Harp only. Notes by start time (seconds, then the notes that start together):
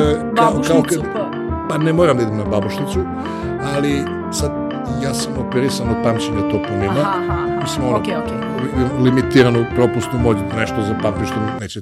Already playing: C5 D5 E5
0.03 A#4
0.18 C5
0.35 D5
0.50 D5
1.01 G5
1.16 E5
1.32 F5
1.48 E5
1.65 E5
1.82 D5
1.98 C5
2.14 C5
2.30 A4
2.46 G4
2.94 C5
3.15 C5
3.26 E5
3.42 F5
3.58 G5
3.91 F5
4.22 E5
4.39 D5
4.70 C5
4.87 A#4
5.20 A4
5.36 G4
5.83 A#4
6.16 D5
6.32 D5
6.43 D5
6.53 D5
6.64 F5
6.81 G5
6.96 E5
7.12 F5
7.28 F5
7.44 F5
7.60 E5
7.76 D5
7.93 D5
8.09 A#4
8.25 A4
8.74 C5
9.07 E5
9.23 F5
9.39 G5
9.71 F5
10.02 E5
10.19 D5
10.30 D5
10.41 D5
10.52 C5
10.68 C5
11.16 C5